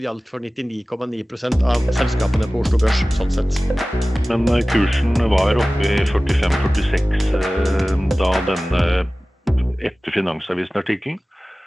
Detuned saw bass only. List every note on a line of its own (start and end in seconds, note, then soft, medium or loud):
1.52 2.08 B1 medium
2.11 2.63 B1 medium
2.65 3.09 B1 medium
3.11 3.77 F#1 medium
3.93 4.35 B1 medium
4.38 4.49 B1 medium
4.47 4.59 D2 medium
4.61 4.91 B1 medium
4.93 5.13 C#2 loud
5.15 5.72 C#2 medium
5.75 6.27 C#2 medium
6.29 6.73 C#2 medium
6.74 7.41 G#1 loud
7.57 7.99 C#2 medium
8.02 8.10 C#2 medium
8.70 8.78 B1 medium
8.79 8.94 B1 medium
9.47 9.68 B1 medium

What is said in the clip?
gjaldt for 99,9% av selskapene på Oslo Børs, sånn sett. Men eh, kursen var oppe i 45-46 da denne etter Finansavisen-artikkelen.